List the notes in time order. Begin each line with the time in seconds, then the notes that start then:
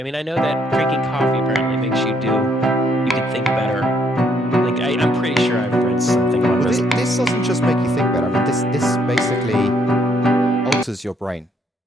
0.36 C3 G3 C4 E4 G4
0.72 C3 G3 C4 E4 G4
1.19 C3 G3 C4 E4 G4
1.55 C3 G3 C4 E4 G4, finger snap
1.91 C3 G3 C4 E4 G4
2.26 C3 G3 C4 E4 G4
2.62 C3 G3 C4 E4 G4
3.10 C3 G3 C4 E4 G4, finger snap
3.46 C3 G3 C4 E4 G4, finger snap
3.81 C3 G3 C4 E4 G4
4.17 B2 F#3 B3 D4 F#4
4.53 B2 F#3 B3 D4 F#4
5.00 B2 F#3 B3 D4 F#4
5.36 B2 F#3 B3 D4 F#4, finger snap
5.72 B2 F#3 B3 D4 F#4
6.08 B2 F#3 B3 D4 F#4
6.43 B2 F#3 B3 D4 F#4
6.91 B2 F#3 B3 D4 F#4, finger snap
7.27 B2 F#3 B3 D4 F#4, finger snap
7.62 B2 F#3 B3 D4 F#4
7.98 B2 G3 B3 D4 G4
8.34 B2 G3 B3 D4 G4
8.81 B2 G3 B3 D4 G4
9.17 B2 G3 B3 D4 G4, finger snap
9.53 B2 G3 B3 D4 G4
9.88 B2 G3 B3 D4 G4
10.24 B2 G3 B3 D4 G4
10.72 B2 G3 B3 D4 G4, finger snap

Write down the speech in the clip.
I mean, I know that drinking coffee apparently makes you do. You could think better. I think I, I'm pretty sure I've read something along well, those. this, this doesn't just make you think better. I mean, this this basically alters your brain